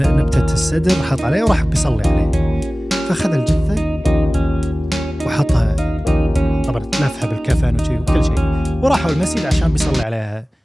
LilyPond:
<<
  \new Staff \with { instrumentName = "Tine electric piano" } { \time 7/8 \key ees \mixolydian \tempo 4 = 104 << { r2. r8 | r2. r8 | r2 r8 des''8 f''8 | r2. r8 |
r2. r8 | } \\ { <bes des' f' bes'>2.~ <bes des' f' bes'>8 | <bes des' f' g'>2.~ <bes des' f' g'>8 | <bes des' f' g'>2.~ <bes des' f' g'>8 | <bes des' f' g'>2.~ <bes des' f' g'>8 |
<bes des' f' g'>2.~ <bes des' f' g'>8 | } >> }
  \new Staff \with { instrumentName = "Clean electric guitar" } { \time 7/8 \key ees \mixolydian ees'8 des'4 des'8 ees'4 ees'8 | ees'8 des'4 des'8 ees'4 ees'8 | ees'8 des'4 des'8 ees'4 ees'8 | ees'8 des'4 des'8 ees'4 ees'8 |
ees'8 des'4 des'8 ees'4 ees'8 | }
  \new Staff \with { instrumentName = "Fretless electric bass" } { \clef bass \time 7/8 \key ees \mixolydian ees,8 ees,2 ees,4 | ees,8 ees,8 r4. ees,4 | ees,8 ees,2 ees,4 | ees,8 ees,8 r4. ees,4 |
ees,8 ees,2 ees,4 | }
  \new DrumStaff \with { instrumentName = "Drums" } \drummode { \time 7/8 <hh bd>8 <hh bd>8 hh8 <hh sn>8 hh8 <hh bd sn>8 <hh bd sn>8 | <hh bd>8 <hh bd>8 hh8 <hh sn>8 hh8 <hh bd sn>8 hh8 | <hh bd>8 <hh bd>8 hh8 <hh sn>8 hh8 <hh bd>8 hh8 | <hh bd>8 <hh bd>8 hh8 <hh sn>8 hh8 <hh bd>8 hh8 |
<hh bd>8 <hh bd>8 hh8 <hh sn>16 sn16 hh16 sn16 <hh bd sn>8 <hh sn>16 sn16 | }
>>